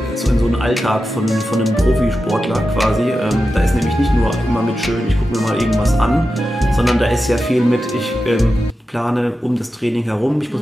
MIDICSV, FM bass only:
0, 0, Header, 1, 2, 480
1, 0, Start_track
1, 0, Key_signature, -4, "minor"
1, 0, Tempo, 1016949
1, 843, Time_signature, 4, 2, 24, 8
1, 4107, End_track
2, 0, Start_track
2, 0, Title_t, "FM bass"
2, 0, Program_c, 0, 39
2, 4, Note_on_c, 0, 36, 51
2, 52, Note_off_c, 0, 36, 0
2, 124, Note_on_c, 0, 36, 89
2, 322, Note_off_c, 0, 36, 0
2, 844, Note_on_c, 0, 29, 94
2, 1042, Note_off_c, 0, 29, 0
2, 1204, Note_on_c, 0, 32, 93
2, 1402, Note_off_c, 0, 32, 0
2, 1564, Note_on_c, 0, 36, 98
2, 1663, Note_off_c, 0, 36, 0
2, 1684, Note_on_c, 0, 41, 99
2, 1783, Note_off_c, 0, 41, 0
2, 1803, Note_on_c, 0, 39, 93
2, 2002, Note_off_c, 0, 39, 0
2, 2043, Note_on_c, 0, 34, 90
2, 2142, Note_off_c, 0, 34, 0
2, 2284, Note_on_c, 0, 31, 50
2, 2332, Note_off_c, 0, 31, 0
2, 2404, Note_on_c, 0, 31, 97
2, 2503, Note_off_c, 0, 31, 0
2, 2644, Note_on_c, 0, 33, 97
2, 2743, Note_off_c, 0, 33, 0
2, 2763, Note_on_c, 0, 34, 113
2, 2962, Note_off_c, 0, 34, 0
2, 3120, Note_on_c, 0, 36, 97
2, 3518, Note_off_c, 0, 36, 0
2, 3844, Note_on_c, 0, 34, 49
2, 3891, Note_off_c, 0, 34, 0
2, 3964, Note_on_c, 0, 34, 91
2, 4107, Note_off_c, 0, 34, 0
2, 4107, End_track
0, 0, End_of_file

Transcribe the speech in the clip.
so in so einem Alltag von, von einem Profisportler quasi. Ähm, da ist nämlich nicht nur immer mit schön, ich gucke mir mal irgendwas an, nee. sondern da ist ja viel mit, ich ähm, plane um das Training herum, ich muss